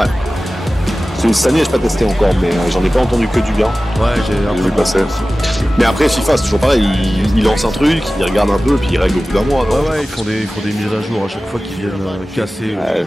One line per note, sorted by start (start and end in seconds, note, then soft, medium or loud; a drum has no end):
0.00 3.30 F#3 medium
0.00 3.30 F#4 medium
0.00 3.30 A4 medium
0.00 3.30 C#5 medium
0.05 0.14 F#1 loud
0.05 kick loud
0.05 closed hi-hat medium
0.16 0.35 C#2 loud
0.26 closed hi-hat medium
0.36 1.17 F#2 medium
0.36 closed hi-hat soft
0.46 closed hi-hat medium
0.67 kick loud
0.67 closed hi-hat medium
0.87 snare loud
0.87 closed hi-hat medium
0.98 closed hi-hat medium
1.03 closed hi-hat medium
1.08 closed hi-hat medium
1.18 1.78 C#2 loud
1.28 closed hi-hat medium
1.39 closed hi-hat soft
1.49 open hi-hat medium
1.70 closed hi-hat medium
1.80 1.99 F#1 loud
1.90 closed hi-hat medium
2.01 2.40 F#1 loud
2.01 closed hi-hat soft
2.11 closed hi-hat medium
2.31 kick loud
2.31 closed hi-hat medium
2.42 2.81 F#1 loud
2.52 snare loud
2.52 closed hi-hat medium
2.62 closed hi-hat medium
2.67 closed hi-hat medium
2.72 closed hi-hat medium
2.83 3.02 F#1 loud
2.83 snare soft
2.93 closed hi-hat medium
3.03 3.12 F#1 loud
3.03 kick medium
3.03 closed hi-hat soft
3.13 3.32 F#1 loud
3.13 open hi-hat medium
3.34 3.43 A1 loud
3.34 9.88 A3 medium
3.34 9.88 C#4 medium
3.34 9.88 E4 medium
3.34 4.08 E5 loud
3.34 kick loud
3.34 closed hi-hat medium
3.44 3.63 E1 loud
3.54 closed hi-hat medium
3.65 4.45 A1 loud
3.65 closed hi-hat soft
3.75 closed hi-hat medium
3.96 kick loud
3.96 closed hi-hat medium
4.16 4.70 C#5 loud
4.16 snare loud
4.16 closed hi-hat medium
4.27 closed hi-hat soft
4.32 closed hi-hat medium
4.37 closed hi-hat medium
4.47 5.07 E1 loud
4.57 closed hi-hat medium
4.68 closed hi-hat soft
4.78 5.31 E5 medium
4.78 open hi-hat medium
4.98 closed hi-hat medium
5.09 5.28 A1 loud
5.19 closed hi-hat soft
5.29 5.89 A1 loud
5.29 closed hi-hat soft
5.40 5.93 E5 loud
5.40 closed hi-hat medium
5.60 kick loud
5.60 closed hi-hat medium
5.81 snare loud
5.81 closed hi-hat medium
5.91 6.30 A1 medium
5.91 closed hi-hat soft
5.96 closed hi-hat medium
6.01 6.55 E5 medium
6.01 closed hi-hat medium
6.12 snare soft
6.22 closed hi-hat medium
6.32 6.61 C#2 loud
6.32 kick medium
6.32 closed hi-hat soft
6.42 open hi-hat medium
6.63 6.72 A1 loud
6.63 7.37 C#5 loud
6.63 kick loud
6.63 closed hi-hat medium
6.73 6.92 E1 loud
6.83 closed hi-hat medium
6.94 7.74 A1 loud
6.94 closed hi-hat soft
7.04 closed hi-hat medium
7.24 kick loud
7.24 closed hi-hat medium
7.45 7.98 B4 loud
7.45 snare loud
7.45 closed hi-hat medium
7.55 closed hi-hat soft
7.60 closed hi-hat medium
7.66 closed hi-hat medium
7.76 8.36 E1 loud
7.86 closed hi-hat medium
7.96 closed hi-hat soft
8.06 8.60 C#5 loud
8.06 open hi-hat loud
8.27 closed hi-hat medium
8.37 8.56 A1 loud
8.48 closed hi-hat medium
8.58 8.77 A1 loud
8.58 closed hi-hat soft
8.68 9.22 B4 medium
8.68 closed hi-hat medium
8.79 9.08 B1 medium
8.89 kick loud
8.89 closed hi-hat medium
9.09 snare loud
9.09 closed hi-hat medium
9.20 closed hi-hat soft
9.25 closed hi-hat medium
9.30 9.90 E1 loud
9.30 9.83 G#4 loud
9.30 closed hi-hat medium
9.40 snare soft
9.50 closed hi-hat medium
9.61 closed hi-hat soft
9.71 open hi-hat loud
9.91 12.94 F#2 medium
9.91 12.94 F#3 medium
9.91 12.94 C#4 medium
9.91 12.94 A4 medium
9.91 crash medium
9.91 downlifter medium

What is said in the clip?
Ouais. Cette année, j'ai pas testé encore, mais euh, j'en ai pas entendu que du bien. Ouais, j'ai un peu passé. Mais après, FIFA, c'est toujours pareil. Il, lance un truc, il regarde un peu, puis il règle au bout d'un mois. ouais, ouais, ils font, des, ils font des mises à jour à chaque fois qu'ils viennent euh, casser.